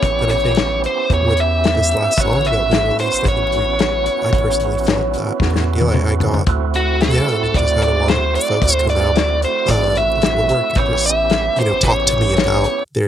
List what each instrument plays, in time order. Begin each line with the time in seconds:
Already playing: tonewheel organ B3 C#4 E4 G4, lead electric guitar C#5
0.02 analog synth bass A1, kick, closed hi-hat
0.29 lead electric guitar C#5, closed hi-hat
0.56 snare, closed hi-hat
0.84 lead electric guitar C5, closed hi-hat
1.10 analog synth bass E2, lead electric guitar C#5, kick, closed hi-hat
1.37 lead electric guitar E5, closed hi-hat
1.64 snare, closed hi-hat
1.91 closed hi-hat
2.16 analog synth bass A1, tonewheel organ B3 C#4 E4 F#4, kick, closed hi-hat
2.20 lead electric guitar C#5
2.45 lead electric guitar E5, closed hi-hat
2.71 snare, closed hi-hat
2.99 lead electric guitar C5, closed hi-hat
3.13 analog synth bass A1
3.25 analog synth bass A1, lead electric guitar C#5, kick, closed hi-hat
3.52 closed hi-hat
3.79 snare, closed hi-hat
4.06 closed hi-hat
4.32 analog synth bass A1, kick, closed hi-hat
4.60 closed hi-hat
4.87 snare, closed hi-hat
5.14 closed hi-hat
5.40 analog synth bass E2, kick, snare
5.56 snare
5.81 high tom
5.94 mid tom
6.20 floor tom
6.34 floor tom
6.47 analog synth bass D2, tonewheel organ A3 C4 E4 F#4, kick, closed hi-hat
6.74 lead electric guitar F#4, closed hi-hat
7.01 lead electric guitar A4, snare, closed hi-hat
7.28 closed hi-hat
7.42 analog synth bass D2
7.54 analog synth bass D2, lead electric guitar D5, kick, closed hi-hat
7.82 lead electric guitar D5, closed hi-hat
8.08 lead electric guitar C5, snare, closed hi-hat
8.35 lead electric guitar D5, closed hi-hat
8.62 analog synth bass D2, kick, closed hi-hat
8.89 lead electric guitar D5, closed hi-hat
9.16 snare, closed hi-hat
9.42 lead electric guitar C5, closed hi-hat
9.68 analog synth bass A1, lead electric guitar D5, kick, closed hi-hat
9.95 lead electric guitar E5, closed hi-hat
10.22 snare, closed hi-hat
10.49 closed hi-hat
10.76 analog synth bass A1, tonewheel organ B3 C#4 E4 G4, lead electric guitar C#5, kick, closed hi-hat
11.03 lead electric guitar E5, closed hi-hat
11.30 snare, closed hi-hat
11.56 lead electric guitar C5, closed hi-hat
11.71 analog synth bass A1
11.83 analog synth bass A1, lead electric guitar C#5, kick, closed hi-hat
12.10 closed hi-hat
12.37 snare, closed hi-hat
12.64 closed hi-hat